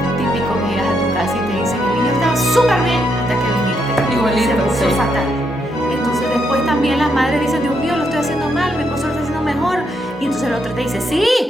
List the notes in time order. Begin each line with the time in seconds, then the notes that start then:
Already playing: F#1 F#2 C#3 F#3 G#3 C#4 G#4 C#5
0.03 B3 F#4 G#4 B4 B5
0.20 A#3 C#4 F#4 A#4 A#5
0.38 F#4 G#4
0.54 G#3 C#4 F#4 G#4 G#5
0.70 C#3 G#3 C#4 F#4 G#4 A#4 C#5 C#6
0.74 C#5
0.89 C#4 F#4 G#4
1.06 F#4 G#4 B4
1.23 C#3 G#3 C#4 F#4 G#4 C#5 G#5
1.41 F#4 G#4
1.55 B2 A#3 C#4 F#4 A#4 A#5
1.61 F#3
1.65 D#4
1.70 B1 D#3 F#3 B3 F#4 B4 B5
1.74 B1 B2 B4
1.91 D#4 B4 D#5
2.08 B3 F#4 C#5
2.23 D#3 F#3 D#4 B4 D#5 D#6
2.42 B3 F#4
2.59 D#4 B4
2.73 D#3 F#3 B3 F#4 B4 D#5 B5
2.93 D#4 B4 C#5
3.10 B3 F#4 D#5
3.25 D#3 F#3 B3 D#4 B4 B5
3.40 B3 F#4 C#5
3.58 C#3 D#4 B4 D#5
3.62 G#3
3.66 E4
3.71 E3 C#4 G#4 C#5
3.75 C#2 C#3 G#3 E4 C#5 E5 C#6
3.91 C#4 G#4
4.07 B3 E4 B4 B5
4.24 A#3 C#4 G#4 A#4 C#5 A#5
4.42 E4
4.58 G#3 C#4 G#4 G#5
4.74 E3 G#3 C#4 E4 A#4 C#5 C#6
4.91 C#4 G#4
5.08 E4 A#4
5.24 C#4 G#4
5.42 E4
5.56 D#3 C#4 G#4
5.60 F#3
5.65 F#4
5.69 F#3 B3 B4 B5
5.73 D#2 B3 D#4 F#4 B4
5.90 D#4 F#4 B4
6.06 D#4 F#4 G#4
6.22 F#3 B3 D#4 F#4 D#5 D#6
6.40 D#4 F#4
6.56 D#4 F#4
6.71 F#3 B3 D#4 F#4 G#4 B4 B5
6.89 D#4 F#4
7.06 D#4 F#4 A#4
7.23 F#3 B3 D#4 F#4 B4 B5
7.40 D#4 F#4 D#5
7.55 E3 D#4 F#4 C#5
7.60 G#3
7.64 F#4
7.69 E4 G#4 B4 E5 E6
7.73 E1 E2 F#3 G#3 B4 E5
7.89 F#4 B4
8.07 E4 G#4
8.22 F#3 G#3 F#4 G#4 B4 C#5 G#5 G#6
8.40 E4 G#4 B4
8.55 F#4 A#4 B4
8.71 F#3 G#3 E4 G#4 B4 E5 E6
8.88 F#4 B4 C#5
9.04 E4 G#4 B4
9.22 F#3 G#3 F#4 G#4 B4 C#5 G#5
9.26 G#4
9.38 E4 G#4
9.55 B2 A#3 F#4 A#4 B4 A#5
9.61 F#3
9.65 D#4
9.70 D#3 F#3 D#4 F#4 B4 B5
9.75 B1 B2 B3 B4
9.90 D#5
10.08 C#5
10.23 D#3 F#3 D#4 F#4 B4 D#5 D#6
10.40 D#5
10.59 C#5
10.75 D#3 F#3 B3 D#4 F#4 B4 D#5 B5
11.10 C#4 C#5 C#6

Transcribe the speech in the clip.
típico que llegas a tu casa y te dicen, el niño estaba súper bien hasta que viniste. Igualito. Se puso fatal. Entonces después también las madres dicen, Dios mío, lo estoy haciendo mal, mi esposo lo está haciendo mejor. Y entonces el otro te dice, sí,